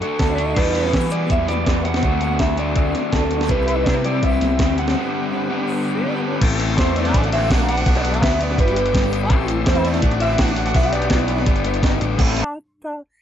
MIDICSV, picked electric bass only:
0, 0, Header, 1, 2, 480
1, 0, Start_track
1, 0, Tempo, 366077
1, 743, Time_signature, 4, 2, 24, 8
1, 7462, Tempo, 361011
1, 16441, End_track
2, 0, Start_track
2, 0, Title_t, "Picked electric bass"
2, 0, Program_c, 0, 34
2, 256, Note_on_c, 0, 38, 82
2, 709, Note_off_c, 0, 38, 0
2, 743, Note_on_c, 0, 40, 91
2, 1193, Note_off_c, 0, 40, 0
2, 1230, Note_on_c, 0, 52, 82
2, 1677, Note_off_c, 0, 52, 0
2, 1707, Note_on_c, 0, 40, 80
2, 1931, Note_off_c, 0, 40, 0
2, 1945, Note_on_c, 0, 40, 79
2, 2170, Note_off_c, 0, 40, 0
2, 2182, Note_on_c, 0, 40, 89
2, 2634, Note_off_c, 0, 40, 0
2, 2664, Note_on_c, 0, 38, 92
2, 3115, Note_off_c, 0, 38, 0
2, 3142, Note_on_c, 0, 38, 90
2, 3594, Note_off_c, 0, 38, 0
2, 3617, Note_on_c, 0, 38, 89
2, 3847, Note_off_c, 0, 38, 0
2, 4107, Note_on_c, 0, 38, 84
2, 4557, Note_off_c, 0, 38, 0
2, 4584, Note_on_c, 0, 36, 100
2, 5035, Note_off_c, 0, 36, 0
2, 5066, Note_on_c, 0, 48, 101
2, 5515, Note_off_c, 0, 48, 0
2, 5541, Note_on_c, 0, 36, 81
2, 5768, Note_off_c, 0, 36, 0
2, 5794, Note_on_c, 0, 36, 91
2, 6015, Note_off_c, 0, 36, 0
2, 6021, Note_on_c, 0, 38, 93
2, 6471, Note_off_c, 0, 38, 0
2, 8430, Note_on_c, 0, 33, 101
2, 8880, Note_off_c, 0, 33, 0
2, 8913, Note_on_c, 0, 40, 103
2, 9362, Note_off_c, 0, 40, 0
2, 9396, Note_on_c, 0, 33, 86
2, 9844, Note_off_c, 0, 33, 0
2, 9874, Note_on_c, 0, 34, 91
2, 10323, Note_off_c, 0, 34, 0
2, 10354, Note_on_c, 0, 35, 113
2, 10803, Note_off_c, 0, 35, 0
2, 10835, Note_on_c, 0, 38, 118
2, 11283, Note_off_c, 0, 38, 0
2, 11316, Note_on_c, 0, 31, 93
2, 11763, Note_off_c, 0, 31, 0
2, 11789, Note_on_c, 0, 31, 98
2, 12239, Note_off_c, 0, 31, 0
2, 12268, Note_on_c, 0, 33, 110
2, 12718, Note_off_c, 0, 33, 0
2, 12744, Note_on_c, 0, 40, 105
2, 13196, Note_off_c, 0, 40, 0
2, 13226, Note_on_c, 0, 33, 93
2, 13676, Note_off_c, 0, 33, 0
2, 13705, Note_on_c, 0, 33, 93
2, 14155, Note_off_c, 0, 33, 0
2, 14189, Note_on_c, 0, 35, 116
2, 14637, Note_off_c, 0, 35, 0
2, 14662, Note_on_c, 0, 35, 120
2, 15113, Note_off_c, 0, 35, 0
2, 15142, Note_on_c, 0, 31, 90
2, 15592, Note_off_c, 0, 31, 0
2, 15625, Note_on_c, 0, 31, 82
2, 15841, Note_off_c, 0, 31, 0
2, 15859, Note_on_c, 0, 33, 86
2, 16077, Note_off_c, 0, 33, 0
2, 16101, Note_on_c, 0, 33, 103
2, 16441, Note_off_c, 0, 33, 0
2, 16441, End_track
0, 0, End_of_file